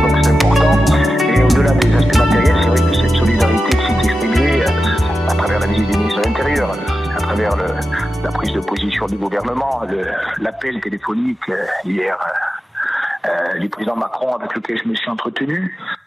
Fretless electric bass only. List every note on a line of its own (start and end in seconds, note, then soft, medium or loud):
0.00 0.33 D2 loud
0.41 0.81 A1 medium
0.87 0.99 D2 medium
1.35 1.75 A1 medium
1.82 2.05 A1 medium
2.14 2.37 A1 loud
2.45 2.86 E2 medium
2.94 3.33 E1 medium
3.40 3.52 E2 medium
3.88 3.99 E1 medium
4.35 4.58 D2 medium
4.66 4.90 E2 medium
4.98 5.39 E2 medium
5.47 5.86 E1 medium
5.93 6.05 E2 medium
6.41 6.51 E1 medium
6.87 7.10 D2 medium
7.19 7.42 E2 loud
7.50 7.91 D2 medium
7.99 8.38 A1 medium
8.45 8.57 D2 medium
8.93 9.04 A1 medium
9.40 9.63 A1 medium
9.71 9.95 D2 medium
10.03 10.44 D2 medium
10.51 10.91 A1 medium
10.98 11.10 D2 medium
11.46 11.92 A1 medium
11.92 12.16 D2 medium
12.24 12.47 A1 medium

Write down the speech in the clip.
Donc c'est important. Et au-delà des aspects matériels, c'est vrai que cette solidarité qui s'est exprimée à travers la visite du ministre de l'Intérieur, à travers la prise de position du gouvernement, l'appel téléphonique hier du président Macron avec lequel je me suis entretenu.